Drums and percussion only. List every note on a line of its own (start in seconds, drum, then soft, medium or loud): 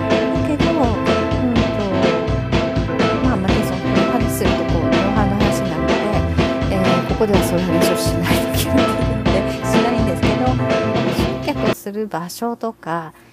0.10 snare loud
0.10 clap medium
0.10 closed hi-hat loud
0.10 tambourine medium
0.10 high conga medium
0.35 kick medium
0.35 closed hi-hat medium
0.35 tambourine medium
0.59 kick medium
0.59 snare loud
0.59 closed hi-hat loud
0.59 tambourine medium
0.59 muted conga soft
0.59 low conga medium
0.83 kick medium
0.83 closed hi-hat medium
0.83 tambourine medium
0.83 muted conga medium
0.83 low conga medium
1.07 snare loud
1.07 clap loud
1.07 closed hi-hat medium
1.07 tambourine loud
1.07 high conga medium
1.20 high conga medium
1.31 kick medium
1.31 closed hi-hat medium
1.44 high conga soft
1.55 kick loud
1.55 snare loud
1.55 closed hi-hat loud
1.55 muted conga soft
1.79 closed hi-hat medium
1.79 tambourine soft
1.79 muted conga soft
1.92 snare soft
2.03 snare loud
2.03 clap medium
2.03 closed hi-hat medium
2.03 tambourine medium
2.03 high conga medium
2.27 kick medium
2.27 closed hi-hat medium
2.27 tambourine medium
2.52 kick medium
2.52 snare loud
2.52 closed hi-hat medium
2.52 tambourine medium
2.52 muted conga medium
2.52 low conga medium
2.75 kick medium
2.75 closed hi-hat medium
2.75 tambourine medium
2.75 muted conga medium
2.75 low conga medium
3.00 snare loud
3.00 clap loud
3.00 closed hi-hat medium
3.00 tambourine loud
3.00 high conga medium
3.12 high conga medium
3.24 kick medium
3.24 closed hi-hat medium
3.24 tambourine soft
3.48 kick loud
3.48 snare loud
3.48 closed hi-hat loud
3.48 tambourine soft
3.48 muted conga soft
3.72 closed hi-hat medium
3.72 tambourine soft
3.72 muted conga soft
3.84 snare soft
3.96 snare loud
3.96 clap medium
3.96 closed hi-hat medium
3.96 tambourine medium
3.96 high conga medium
4.20 kick medium
4.20 closed hi-hat medium
4.20 tambourine medium
4.44 kick medium
4.44 snare loud
4.44 closed hi-hat medium
4.44 tambourine medium
4.44 muted conga medium
4.44 low conga medium
4.68 kick medium
4.68 closed hi-hat medium
4.68 tambourine medium
4.68 muted conga medium
4.68 low conga medium
4.92 snare loud
4.92 clap loud
4.92 closed hi-hat loud
4.92 tambourine loud
4.92 high conga medium
5.05 high conga medium
5.16 kick medium
5.16 closed hi-hat medium
5.28 high conga soft
5.40 kick loud
5.40 snare loud
5.40 closed hi-hat loud
5.40 muted conga soft
5.65 closed hi-hat medium
5.65 tambourine soft
5.65 muted conga soft
5.88 snare loud
5.88 clap medium
5.88 closed hi-hat medium
5.88 tambourine medium
5.88 high conga medium
6.12 kick medium
6.12 closed hi-hat medium
6.12 tambourine medium
6.36 kick medium
6.36 snare loud
6.36 closed hi-hat loud
6.36 tambourine medium
6.36 muted conga soft
6.36 low conga medium
6.61 kick medium
6.61 closed hi-hat medium
6.61 tambourine medium
6.61 muted conga soft
6.61 low conga medium
6.85 snare loud
6.85 clap loud
6.85 closed hi-hat medium
6.85 tambourine loud
6.85 high conga medium
6.97 high conga medium
7.09 kick loud
7.09 closed hi-hat medium
7.09 tambourine soft
7.21 high conga soft
7.33 kick loud
7.33 snare loud
7.33 closed hi-hat loud
7.33 muted conga soft
7.57 closed hi-hat medium
7.57 tambourine soft
7.70 snare soft
7.81 snare loud
7.81 clap medium
7.81 closed hi-hat loud
7.81 tambourine medium
7.81 high conga medium
8.06 kick medium
8.06 closed hi-hat medium
8.06 tambourine medium
8.30 kick medium
8.30 snare loud
8.30 closed hi-hat loud
8.30 tambourine medium
8.30 muted conga medium
8.30 low conga medium
8.54 kick medium
8.54 closed hi-hat medium
8.54 tambourine medium
8.54 muted conga medium
8.54 low conga medium
8.78 snare loud
8.78 clap loud
8.78 closed hi-hat loud
8.78 tambourine loud
8.78 high conga medium
8.90 high conga medium
9.01 kick medium
9.01 closed hi-hat medium
9.01 tambourine soft
9.15 high conga soft
9.26 kick loud
9.26 snare loud
9.26 closed hi-hat medium
9.26 muted conga medium
9.50 closed hi-hat medium
9.50 tambourine soft
9.50 muted conga soft
9.73 snare loud
9.73 clap medium
9.73 closed hi-hat medium
9.73 tambourine medium
9.73 high conga medium
9.98 kick medium
9.98 closed hi-hat medium
9.98 tambourine medium
10.22 kick medium
10.22 snare loud
10.22 closed hi-hat loud
10.22 tambourine medium
10.22 muted conga soft
10.22 low conga medium
10.46 kick medium
10.46 closed hi-hat medium
10.46 tambourine medium
10.46 muted conga medium
10.46 low conga medium
10.70 snare medium
10.70 clap loud
10.70 tambourine loud
10.70 high conga medium
10.83 high conga medium
10.94 snare medium
11.07 snare medium
11.18 kick medium
11.18 snare loud
11.18 closed hi-hat medium
11.18 muted conga soft
11.42 closed hi-hat medium
11.42 tambourine soft
11.42 muted conga soft
11.55 snare soft
11.66 snare loud
11.66 clap medium
11.66 closed hi-hat medium
11.66 tambourine medium
11.66 high conga medium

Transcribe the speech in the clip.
だけど、うんと、まあまたその、この話するとこう、ノウハウの話になるので、えー、ここではそういう話をしないと決めているので、しないんですけど、その集客をする場所とか、